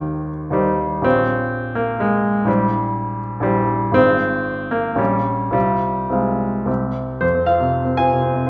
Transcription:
0.00 0.49 D#2 soft
0.00 0.30 D#3 medium
0.00 0.50 D#4 soft
0.00 0.50 G4 soft
0.00 0.51 C5 soft
0.50 1.01 D#2 soft
0.50 1.04 G3 medium
0.50 1.02 D#4 soft
0.50 1.02 G4 soft
0.50 1.03 C5 soft
1.01 2.42 A#1 soft
1.01 1.76 C4 medium
1.01 2.43 F4 soft
1.01 2.43 G4 soft
1.01 2.44 C#5 soft
1.75 2.00 A#3 medium
2.00 2.48 G#3 medium
2.45 3.39 A#1 soft
2.45 3.19 G3 medium
2.45 3.39 E4 soft
2.45 3.40 G4 soft
2.45 3.41 C5 soft
3.40 3.92 A#1 soft
3.40 3.95 G3 medium
3.40 3.92 E4 soft
3.40 3.93 G4 soft
3.40 3.92 C5 soft
3.91 4.94 G#1 soft
3.91 4.72 C4 medium
3.91 4.94 F4 soft
3.91 4.95 G#4 soft
3.91 4.95 C5 soft
4.71 4.98 A#3 medium
4.95 5.51 A#1 soft
4.95 5.51 G3 medium
4.95 5.51 C#4 soft
4.95 5.52 G4 soft
4.95 5.52 C#5 soft
5.51 6.08 C2 soft
5.51 6.11 G3 medium
5.51 6.08 C4 soft
5.51 6.09 F4 soft
5.51 6.09 F5 soft
6.09 6.64 C2 soft
6.09 6.69 G#3 soft
6.09 6.64 C4 soft
6.09 6.66 F4 soft
6.09 6.67 F5 soft
6.65 7.19 C2 soft
6.65 7.20 C4 soft
6.65 7.20 G4 soft
6.65 7.21 E5 soft
7.21 8.49 F2 soft
7.21 7.46 C5 medium
7.35 7.55 C4 soft
7.46 7.59 F4 soft
7.46 7.59 C5 soft
7.46 7.97 F5 medium
7.60 8.00 C3 soft
7.85 8.05 C4 soft
7.97 8.09 F4 soft
7.97 8.09 C5 soft
7.97 8.49 G#5 medium
8.11 8.30 C3 soft
8.22 8.41 C4 soft
8.34 8.49 C3 soft

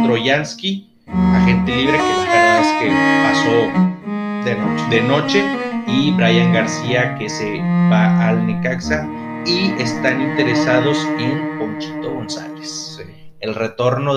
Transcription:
0.00 0.20 A#3 medium
1.09 1.65 D#2 medium
1.09 1.65 F#3 medium
1.69 1.84 B3 medium
1.84 1.98 D#4 medium
1.99 2.28 F#4 medium
2.28 2.57 F4 medium
2.57 2.86 D#4 medium
2.87 3.70 D#3 medium
2.87 3.73 C#4 loud
3.74 3.82 F#3 medium
4.04 4.62 G#3 medium
4.63 4.91 D#3 medium
4.63 4.93 A#3 medium
4.93 5.24 B3 medium
5.24 5.55 C#4 medium
5.54 5.71 B3 medium
5.71 5.87 A#3 medium
5.87 6.03 G#3 medium
6.04 6.20 F#3 medium
6.20 6.53 F3 medium
6.53 6.85 A#2 medium
6.53 6.88 D#3 medium
6.87 7.23 C#3 medium
7.24 7.60 D#3 medium
7.61 8.80 F3 medium
8.83 9.04 D#2 medium
9.05 10.63 A#2 medium
9.05 12.87 D#3 medium

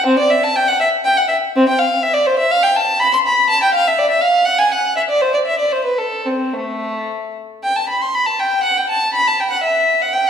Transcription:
0.06 0.19 C4 medium
0.19 0.31 D5 medium
0.30 0.43 E5 medium
0.44 0.56 A5 medium
0.56 0.68 G5 medium
0.68 0.80 F#5 medium
0.80 0.88 E5 medium
1.04 1.16 G5 medium
1.17 1.29 F#5 medium
1.28 1.36 E5 medium
1.56 1.68 C4 medium
1.69 1.80 G5 medium
1.78 2.03 F5 medium
2.03 2.15 E5 medium
2.14 2.27 D5 medium
2.26 2.39 C5 medium
2.39 2.51 E5 medium
2.51 2.64 F5 medium
2.63 2.76 G5 medium
2.76 3.01 A5 medium
2.99 3.13 B5 loud
3.13 3.18 C6 medium
3.26 3.51 B5 medium
3.50 3.62 A5 loud
3.63 3.75 G5 medium
3.74 3.87 F5 medium
3.87 4.00 E5 medium
3.99 4.12 D5 medium
4.10 4.23 E5 medium
4.21 4.47 F5 medium
4.45 4.59 F#5 medium
4.59 4.72 G#5 medium
4.72 4.97 F#5 medium
4.96 5.02 E5 medium
5.10 5.23 D5 medium
5.21 5.35 C5 medium
5.34 5.39 D5 medium
5.46 5.60 E5 medium
5.59 5.73 D5 medium
5.72 5.86 C5 medium
5.84 5.99 B4 medium
5.99 6.27 A4 medium
6.26 6.54 C4 medium
6.53 7.36 A3 medium
7.63 7.76 G5 medium
7.76 7.90 A5 medium
7.89 8.02 B5 medium
8.01 8.15 C6 medium
8.14 8.27 B5 medium
8.26 8.39 A5 medium
8.39 8.65 G5 medium
8.63 8.76 F#5 medium
8.77 8.90 G5 medium
8.90 9.14 A5 medium
9.14 9.26 B5 medium
9.27 9.39 A5 medium
9.40 9.52 G5 medium
9.51 9.63 F#5 medium
9.63 10.01 E5 medium
10.02 10.14 F#5 medium
10.13 10.26 G5 medium

